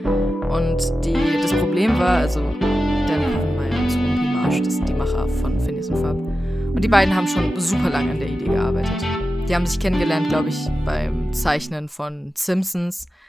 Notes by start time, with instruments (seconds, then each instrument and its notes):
0.04 analog synth bass E1, fm electric piano G3 D4 E4 B4
0.42 analog synth bass E1
1.15 lead electric guitar D4
1.51 analog synth bass A1, fm electric piano G3 D4 F#4 B4
1.88 analog synth bass D2, lead electric guitar B3
2.07 analog synth bass A1, lead electric guitar B3
2.61 analog synth bass F1, fm electric piano G3 E4 F4 A4, lead electric guitar D4
3.17 analog synth bass F1
3.35 analog synth bass F1
3.72 lead electric guitar B3
4.43 analog synth bass D2, fm electric piano F#3 B3 D4 A4
4.81 analog synth bass D1
5.54 analog synth bass B1
5.90 analog synth bass E1, fm electric piano E3 B3 D4 G4
6.27 analog synth bass E1
7.01 lead electric guitar D4
7.35 analog synth bass A1, fm electric piano B3 D4 F#4 G4
7.73 analog synth bass D2, lead electric guitar B3
7.92 analog synth bass A1, lead electric guitar B3
8.46 analog synth bass F1, fm electric piano F3 A3 E4 G4
8.84 lead electric guitar A3
9.02 analog synth bass F1, lead electric guitar A3
9.20 analog synth bass F1
9.94 lead electric guitar D4
10.28 analog synth bass D2, fm electric piano D3 A3 B3 F#4
10.66 analog synth bass D1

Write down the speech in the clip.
Und die, das Problem war, also Dan Povenmire und Swampy Marsh, das sind die Macher von Phineas und Ferb. Und mhm. die beiden haben schon super lange an der Idee gearbeitet. Die haben sich kennengelernt, glaube ich, beim Zeichnen von Simpsons